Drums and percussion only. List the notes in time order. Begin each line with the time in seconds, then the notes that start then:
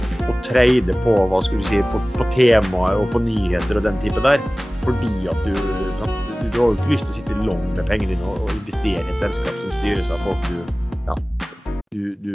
0.03 snare
0.11 snare
0.19 kick, closed hi-hat
0.44 closed hi-hat
0.56 kick
0.68 snare, clap, closed hi-hat
0.93 kick, closed hi-hat
1.17 kick, closed hi-hat
1.41 kick, closed hi-hat
1.65 snare, clap, closed hi-hat
1.90 closed hi-hat
2.15 kick, closed hi-hat
2.39 closed hi-hat
2.51 kick
2.63 snare, clap, closed hi-hat
2.88 kick, closed hi-hat
3.12 kick, closed hi-hat
3.36 kick, closed hi-hat
3.61 snare, clap, closed hi-hat
3.85 closed hi-hat
4.10 kick, closed hi-hat
4.34 closed hi-hat
4.46 kick
4.58 snare, clap, closed hi-hat
4.83 kick, closed hi-hat
5.07 kick, closed hi-hat
5.32 kick, closed hi-hat
5.56 snare, clap, closed hi-hat
5.81 closed hi-hat
6.05 kick, closed hi-hat
6.29 closed hi-hat
6.41 kick
6.53 snare, clap, closed hi-hat
6.78 closed hi-hat
7.02 kick, closed hi-hat
7.27 kick, closed hi-hat
7.51 closed hi-hat, high tom
7.76 mid tom, open hi-hat
7.88 floor tom
8.00 kick, closed hi-hat, crash
8.24 closed hi-hat
8.36 kick
8.49 snare, clap, closed hi-hat
8.73 kick, closed hi-hat
8.97 kick, closed hi-hat
9.22 kick, closed hi-hat
9.46 snare, clap, closed hi-hat
9.71 closed hi-hat
9.95 kick, closed hi-hat
10.20 closed hi-hat
10.31 kick
10.44 snare, clap, closed hi-hat
10.68 kick, closed hi-hat
10.92 kick, closed hi-hat
11.17 kick, closed hi-hat
11.41 snare, clap, closed hi-hat
11.66 closed hi-hat